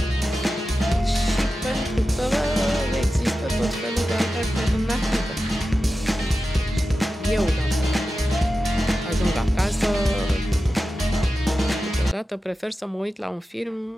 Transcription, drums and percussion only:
0.11 tambourine
0.22 snare, ride, tambourine
0.33 snare, tambourine
0.45 snare, clap, ride, tambourine
0.57 snare, tambourine
0.68 ride, tambourine
0.81 snare, tambourine
0.91 kick, ride, tambourine
1.04 tambourine
1.15 ride, tambourine
1.28 snare, tambourine
1.38 snare, clap, ride, tambourine
1.51 ride, tambourine
1.62 ride, tambourine
1.75 snare, tambourine
1.85 ride, tambourine
1.98 kick, tambourine
2.09 kick, open hi-hat, ride, tambourine
2.22 tambourine
2.32 snare, clap, ride, tambourine
2.45 snare, tambourine
2.56 snare, ride, tambourine
2.62 snare, ride
2.67 snare, ride, tambourine
2.73 snare, ride
2.79 ride, tambourine
2.92 snare, tambourine
3.03 kick, ride, tambourine
3.15 kick, tambourine
3.25 snare, clap, ride, tambourine
3.39 ride, tambourine
3.49 ride, tambourine
3.62 snare, tambourine
3.73 ride, tambourine
3.85 tambourine
3.97 snare, ride, tambourine
4.09 snare, tambourine
4.20 snare, clap, ride, tambourine
4.32 snare, tambourine
4.43 ride, tambourine
4.56 snare, tambourine
4.67 kick, ride, tambourine
4.79 tambourine
4.89 ride, tambourine
5.02 snare, tambourine
5.13 snare, clap, ride, tambourine
5.26 ride, tambourine
5.37 ride, tambourine
5.49 snare, tambourine
5.61 ride, tambourine
5.73 kick, tambourine
5.84 kick, open hi-hat, ride, tambourine
5.97 tambourine
6.08 snare, clap, ride, tambourine
6.20 snare, tambourine
6.31 kick, ride, tambourine
6.44 tambourine
6.54 kick, ride, tambourine
6.67 tambourine
6.77 kick, ride, tambourine
6.90 kick, tambourine
7.01 snare, clap, ride, tambourine
7.14 ride, tambourine
7.24 ride, tambourine
7.37 snare, tambourine
7.48 kick, ride, tambourine
7.61 tambourine
7.70 snare, ride, tambourine
7.84 snare, tambourine
7.95 snare, clap, ride, tambourine
8.08 snare, tambourine
8.18 ride, tambourine
8.31 snare, tambourine
8.41 kick, ride, tambourine
8.54 tambourine
8.65 ride, tambourine
8.78 snare, tambourine
8.89 snare, clap, ride, tambourine
9.01 ride, tambourine
9.12 ride, tambourine
9.25 snare, tambourine
9.35 ride, tambourine
9.48 kick, tambourine
9.59 kick, open hi-hat, ride, tambourine
9.71 tambourine
9.82 snare, clap, ride, tambourine
9.95 snare, tambourine
10.06 kick, ride, tambourine
10.18 tambourine
10.29 kick, ride, tambourine
10.42 tambourine
10.52 kick, ride, tambourine
10.65 kick, tambourine
10.76 snare, clap, ride, tambourine
10.89 ride, tambourine
11.00 ride, tambourine
11.12 snare, tambourine
11.23 kick, ride, tambourine
11.36 tambourine
11.47 snare, ride, tambourine
11.59 snare, ride, tambourine
11.69 snare, clap, ride, tambourine
11.82 snare, tambourine
11.93 ride, tambourine
12.06 snare, tambourine

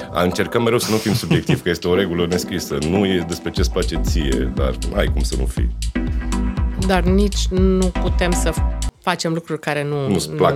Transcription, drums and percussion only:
0.32 open hi-hat
0.57 cowbell
0.82 open hi-hat, low bongo
1.32 open hi-hat
1.82 open hi-hat
2.32 open hi-hat
2.70 cowbell
2.82 open hi-hat
2.95 low bongo
3.32 open hi-hat
3.57 kick
3.82 open hi-hat
4.07 kick
4.32 open hi-hat
4.57 kick
4.82 open hi-hat
5.07 kick
5.20 open hi-hat
5.32 open hi-hat
5.57 kick
5.82 open hi-hat
6.07 kick
6.32 open hi-hat
6.57 kick
6.82 open hi-hat
7.07 kick
7.20 open hi-hat
7.32 open hi-hat
7.57 kick
7.82 open hi-hat
8.07 kick
8.32 open hi-hat
8.57 kick
8.82 open hi-hat

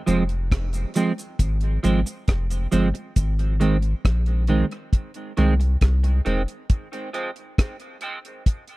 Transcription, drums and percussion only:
0.07 closed hi-hat, cabasa
0.29 closed hi-hat
0.52 kick, cross-stick, closed hi-hat
0.73 closed hi-hat, cabasa
0.94 closed hi-hat, cabasa
1.18 closed hi-hat, cabasa
1.39 kick, closed hi-hat, cabasa
1.61 closed hi-hat
1.84 closed hi-hat, cabasa
2.07 closed hi-hat, cabasa
2.28 kick, cross-stick, closed hi-hat
2.50 closed hi-hat, cabasa
2.72 closed hi-hat, cabasa
2.95 closed hi-hat
3.16 kick, closed hi-hat, cabasa
3.39 closed hi-hat
3.61 closed hi-hat
3.82 closed hi-hat
4.05 kick, cross-stick, closed hi-hat
4.26 closed hi-hat
4.47 closed hi-hat
4.71 closed hi-hat
4.93 kick, closed hi-hat
5.14 closed hi-hat
5.37 closed hi-hat
5.61 closed hi-hat
5.81 kick, cross-stick, closed hi-hat
6.04 closed hi-hat
6.26 closed hi-hat
6.48 closed hi-hat
6.70 kick, closed hi-hat
6.93 closed hi-hat
7.14 closed hi-hat
7.36 closed hi-hat
7.58 kick, cross-stick, closed hi-hat
7.80 closed hi-hat
8.01 closed hi-hat
8.25 closed hi-hat
8.46 kick, closed hi-hat
8.67 closed hi-hat

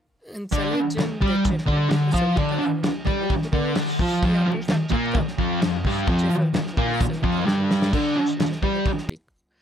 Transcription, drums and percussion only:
0.53 kick, crash
0.98 snare, crash
1.22 kick
1.45 kick, crash
1.58 snare
1.68 kick
1.91 snare, crash
2.14 kick
2.37 kick, crash
2.83 snare, crash
3.07 kick
3.30 kick, crash
3.42 snare
3.53 kick
3.75 snare, crash
3.99 kick
4.22 kick, crash
4.68 snare, crash
4.92 kick
5.14 kick, crash
5.28 snare
5.38 kick
5.62 snare, crash
5.85 kick
6.07 kick, crash
6.54 snare, crash
6.67 snare
6.77 kick
7.01 kick, crash
7.13 snare
7.24 kick
7.48 snare
7.71 snare
7.82 snare
7.93 kick, crash
8.40 snare, crash
8.52 snare
8.63 kick
8.86 kick, crash
8.98 snare

